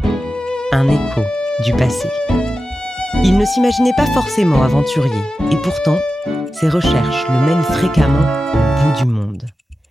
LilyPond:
<<
  \new Staff \with { instrumentName = "Violin" } { \time 4/4 \key d \major \tempo 4 = 106 b'4. e''8 d''4 b'8 d''8 | e''8 fis''4. g''4 a''8 a'8 | b'4 a'8 cis''8 d''4 r4 | \key d \minor f''2 e''4 a''4 | }
  \new Staff \with { instrumentName = "Bandoneon" } { \time 4/4 \key d \major << { r1 | r1 | r2. fis''8 e''8 | \key d \minor d''8 f''8 d''8 c''8 a'8 cis''8 cis''8 a'8 | } \\ { r1 | r1 | r1 | <f' a'>2 <cis' e'>2 | } >> }
  \new Staff \with { instrumentName = "String section" } { \time 4/4 \key d \major <d' e' gis'>8 r4 <d' e' gis'>8 r4 <d' e' gis'>8 r8 | <b cis' a'>8 r4 <b cis' a'>8 r4 <b cis' a'>8 r8 | <a d' fis'>8 r4 <a d' fis'>8 r4 <a d' fis'>8 r8 | \key d \minor <c' d' f'>8 r4 <c' d' f'>8 <a cis' e'>8 r8 <a cis' e'>8 r8 | }
  \new Staff \with { instrumentName = "Nylon-string guitar" } { \time 4/4 \key d \major <b, d gis b e'>8 r4 <b, d gis b e'>8 r4 <b, d gis b e'>8 r8 | <e b cis' e'>8 r4 <e b cis' e'>8 r4 <e b cis' e'>8 r8 | <d a d' fis'>8 r4 <d a d' fis'>8 r4 <d a d' fis'>8 r8 | \key d \minor <d a c' f'>8 r4 <d a c' f'>8 <cis e a cis' e'>8 r8 <cis e a cis' e'>8 r8 | }
  \new Staff \with { instrumentName = "Upright bass" } { \clef bass \time 4/4 \key d \major e,8 r4 b,,8 r4 e,8 r8 | a,,8 r4 e,,8 r4 a,,8 r8 | d,8 r4 a,,8 r2 | \key d \minor d,8 r4 a,,8 cis,8 r8 cis,8 r8 | }
>>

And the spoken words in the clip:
Un écho du passé. Il ne s'imaginait pas forcément aventurier, et pourtant, ses recherches le mènent fréquemment au bout du monde.